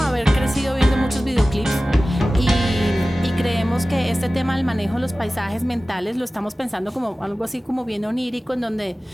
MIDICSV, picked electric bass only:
0, 0, Header, 1, 2, 480
1, 0, Start_track
1, 0, Key_signature, -4, "minor"
1, 0, Tempo, 554017
1, 233, Time_signature, 4, 2, 24, 8
1, 7217, End_track
2, 0, Start_track
2, 0, Title_t, "Picked electric bass"
2, 0, Program_c, 0, 34
2, 0, Note_on_c, 0, 36, 70
2, 158, Note_off_c, 0, 36, 0
2, 237, Note_on_c, 0, 37, 81
2, 437, Note_off_c, 0, 37, 0
2, 479, Note_on_c, 0, 37, 69
2, 678, Note_off_c, 0, 37, 0
2, 718, Note_on_c, 0, 37, 67
2, 1120, Note_off_c, 0, 37, 0
2, 1199, Note_on_c, 0, 37, 77
2, 1399, Note_off_c, 0, 37, 0
2, 1442, Note_on_c, 0, 37, 64
2, 1640, Note_off_c, 0, 37, 0
2, 1676, Note_on_c, 0, 37, 67
2, 1877, Note_off_c, 0, 37, 0
2, 1919, Note_on_c, 0, 37, 65
2, 2119, Note_off_c, 0, 37, 0
2, 2160, Note_on_c, 0, 29, 74
2, 5089, Note_off_c, 0, 29, 0
2, 7217, End_track
0, 0, End_of_file